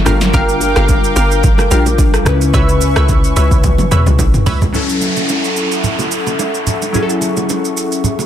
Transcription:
0.04 log drum bass G1, synth keys G3 D4 F4 A#4, synth stab G4 A#4 F5, analog synth pad A#4 F5 G5 D6, cross-stick, low conga, shaker
0.21 snare, high bongo, shaker
0.33 log drum bass G1, synth stab G4 A#4 F5, kick, low conga, shaker
0.49 shaker
0.60 low bongo, shaker
0.76 log drum bass G1, synth stab G4 A#4 F5, cross-stick, low bongo, shaker
0.89 kick, high bongo, shaker
1.04 shaker
1.16 log drum bass G1, synth stab G4 A#4 F5, shaker
1.31 shaker
1.43 kick, low conga, shaker
1.58 cross-stick, high bongo, low bongo, shaker
1.71 log drum bass A#1, synth keys G3 D4 F4 A#4, synth stab G4 A#4 F5, shaker
1.86 low bongo, shaker
1.98 kick, high bongo, shaker
2.14 cross-stick, shaker
2.25 log drum bass C#2, synth keys C#3 C#4 E4 B4, analog synth pad B4 E5 G#5 C#6, cross-stick, low conga, shaker
2.41 high bongo, shaker
2.54 log drum bass C#2, synth stab B4 C#5 E5, kick, low conga, shaker
2.69 shaker
2.80 low bongo, shaker
2.96 log drum bass C#2, synth stab B4 C#5 E5, cross-stick, low bongo, shaker
3.09 kick, high bongo, shaker
3.24 shaker
3.36 log drum bass C#2, synth stab B4 C#5 E5, shaker
3.51 kick, shaker
3.63 log drum bass C#2, kick, high tom, low conga, shaker
3.78 high tom, high bongo, low bongo, shaker
3.91 log drum bass E2, synth stab B4 C#5 E5, mid tom, shaker
4.06 log drum bass C#2, mid tom, low bongo, shaker
4.19 log drum bass B1, kick, high bongo, shaker
4.34 mid tom, shaker
4.46 log drum bass C#2, synth stab B4 C#5 E5, floor tom, open hi-hat, low conga, shaker
4.62 log drum bass C#2, floor tom, high bongo, shaker
4.73 synth keys F#3 C#4 E4 A4, analog synth pad A4 E5 F#5 C#6, downlifter, low conga, shaker
4.89 shaker
5.01 low bongo, shaker
5.17 low bongo, shaker
5.29 high bongo, shaker
5.44 shaker
5.57 shaker
5.72 shaker
5.84 low conga, shaker
5.99 low bongo, shaker
6.12 shaker
6.27 low bongo, shaker
6.39 high bongo, shaker
6.54 shaker
6.67 low conga, shaker
6.82 high bongo, shaker
6.93 synth keys F#3 C#4 E4 G#4, low conga, shaker
7.03 synth keys A4
7.10 shaker
7.21 low bongo, shaker
7.37 low bongo, shaker
7.49 high bongo, shaker
7.65 shaker
7.77 shaker
7.92 shaker
8.04 low conga, shaker
8.19 low bongo, shaker

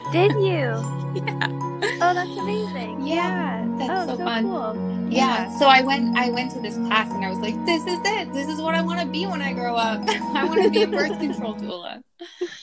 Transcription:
Already playing: harp B2 C#4 D#4 F#4 A4, string section B4
0.05 harp C#3, string section F3 C#4, music box B5
0.44 harp G#4
0.83 harp B4, music box C#6
1.22 harp G#4
1.61 harp F4, music box B5
2.00 harp G#4, music box G#5
2.39 harp F#2, string section F#3 D#4, music box B5
2.78 harp D#4
3.17 harp F#2, string section C#4 A#4, music box A#5
3.59 harp A#3
3.96 harp C#4, music box F#5
4.37 harp A#3
4.75 harp F#2, string section D#4
5.15 harp A#3, music box G#5
5.35 music box F#5
5.55 harp C#4, music box A#5
5.95 harp A#3
6.13 music box F#5
6.33 harp D#3, music box F#5
6.72 harp A#3
7.11 harp F#2, string section B4, music box A#5
7.49 harp D#4
7.69 music box B5
7.89 harp F#4, music box A#5
8.28 harp D#4
8.66 harp F#3
9.06 harp D#4
9.42 harp E2, string section G#3 E4
9.82 harp G#3, music box G#5
10.03 music box F#5
10.20 harp B3, music box A#5
10.60 harp G#3
10.98 harp E3, music box G#5
11.37 harp G#3

